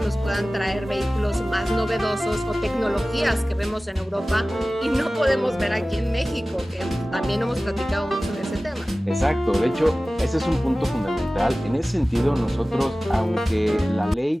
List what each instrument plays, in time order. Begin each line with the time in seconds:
0.01 upright bass C2, tenor saxophone A3, brush sweep, kick, snare
0.22 grand piano G3 A#3 D4 D#4
0.34 upright bass A#1, tenor saxophone G3, kick, snare, hi-hat pedal
0.67 upright bass A1, grand piano G3 A3 C4 D#4, brush sweep, kick, snare
0.88 tenor saxophone C4, alto saxophone C5
1.00 upright bass C2, kick, snare, hi-hat pedal
1.28 tenor saxophone E4, alto saxophone E5
1.33 upright bass A#1, grand piano A3 C4 D4 F4, tenor saxophone F4, alto saxophone F5, brush sweep, kick, snare
1.65 upright bass C2, tenor saxophone F4, alto saxophone F5, kick, snare, hi-hat pedal
1.87 snare
1.99 upright bass F1, tenor saxophone G4, alto saxophone G5, brush sweep, kick, snare
2.20 tenor saxophone F4, alto saxophone F5
2.32 upright bass A1, kick, snare, hi-hat pedal
2.51 tenor saxophone F4, alto saxophone F5, snare
2.64 upright bass G1, tenor saxophone C4, alto saxophone C5, brush sweep, kick, snare
2.85 grand piano A#3 D4 F4 A4
2.97 upright bass A#1, tenor saxophone A#3, alto saxophone A#4, kick, snare, hi-hat pedal
3.17 grand piano A#3 D#4 E4 G#4, snare
3.30 upright bass C#2, brush sweep, kick, snare
3.62 upright bass D#2, kick, snare, hi-hat pedal
3.95 upright bass F2, brush sweep, kick, snare
4.15 grand piano A3 C4 E4 G4
4.28 upright bass E2, tenor saxophone G3, alto saxophone G4, kick, snare, hi-hat pedal
4.48 tenor saxophone A3, grand piano A#3 C4 F#4 C5, alto saxophone A4, snare
4.61 upright bass D2, brush sweep, kick, snare
4.82 tenor saxophone A#3, alto saxophone A#4
4.94 upright bass A2, kick, snare, hi-hat pedal
5.14 tenor saxophone A3, alto saxophone A4, snare
5.26 upright bass G2, tenor saxophone G3, grand piano A#3 D4 F4 A4, alto saxophone G4, brush sweep, kick, snare
5.48 tenor saxophone F3, alto saxophone F4
5.59 upright bass F2, grand piano A#3 D4 F4 C5, kick, snare, hi-hat pedal
5.81 tenor saxophone E3, alto saxophone E4
5.92 upright bass C2, brush sweep, kick, snare
6.25 upright bass E2, grand piano A#3 D4 E4 A4, kick, snare, hi-hat pedal
6.46 snare
6.58 upright bass F2, brush sweep, kick, snare
6.69 snare
6.79 grand piano F3 A3 C4 E4 G4, snare
6.90 upright bass A#1, kick, snare, hi-hat pedal
7.11 grand piano F3 A3 C4 E4 G4, tenor saxophone D4, muted upright bass stroke
7.23 upright bass C2, tenor saxophone C4, brush sweep, kick, snare
7.46 tenor saxophone E3
7.56 upright bass D2, tenor saxophone G3, kick, snare, hi-hat pedal
7.76 tenor saxophone C4, snare
7.88 upright bass E2, tenor saxophone D4, brush sweep, kick, snare
8.10 grand piano G3 A#3 D4 E4 G4, tenor saxophone G4
8.21 upright bass F2, kick, snare, hi-hat pedal
8.33 snare
8.43 grand piano G3 A#3 C#4 D#4 A#4, snare
8.55 upright bass D#2, brush sweep, kick, snare
8.76 snare
8.87 upright bass G2, kick, snare, hi-hat pedal
9.10 tenor saxophone E4
9.20 upright bass D2, tenor saxophone F4, brush sweep, kick, snare
9.52 upright bass F2, grand piano F3 C4 D4 E4 A4, kick, snare, hi-hat pedal
9.74 tenor saxophone D4, muted upright bass stroke, snare
9.86 upright bass E2, tenor saxophone C4, brush sweep, kick, snare
10.07 tenor saxophone A#3
10.18 upright bass D2, tenor saxophone A3, kick, snare, hi-hat pedal
10.40 tenor saxophone C4, snare
10.51 upright bass C2, tenor saxophone A#3, brush sweep, kick, snare
10.76 tenor saxophone C4
10.84 upright bass A#1, kick, snare, hi-hat pedal
10.88 tenor saxophone D4
11.05 tenor saxophone F4, muted upright bass stroke
11.17 upright bass F1, tenor saxophone D#4, brush sweep, kick, snare
11.38 tenor saxophone C4, snare
11.50 upright bass A1, grand piano A3 C4 D#4 F4 G4, kick, snare, hi-hat pedal
11.82 upright bass A#1, brush sweep, kick, snare
12.03 kick
12.15 upright bass B1, grand piano A#3 C4 D4 F4 A4, kick, snare, hi-hat pedal
12.36 snare
12.48 upright bass C2, brush sweep, kick, snare
12.71 tenor saxophone A#3
12.80 upright bass F2, kick, snare, hi-hat pedal
12.84 tenor saxophone A3
13.01 tenor saxophone G3, snare
13.13 upright bass G2, tenor saxophone F3, brush sweep, kick, snare
13.36 tenor saxophone A#3
13.45 upright bass E2, kick, snare, hi-hat pedal
13.66 grand piano E3 A#3 C#4 D#4 G#4, snare
13.79 upright bass F#2, tenor saxophone C#4, brush sweep, kick, snare
14.01 tenor saxophone D#4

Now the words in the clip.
nos puedan traer vehículos más novedosos o tecnologías que vemos en Europa y no podemos ver aquí en México, que también hemos platicado mucho de ese tema. Exacto, de hecho, ese es un punto fundamental. En ese sentido, nosotros, aunque la ley,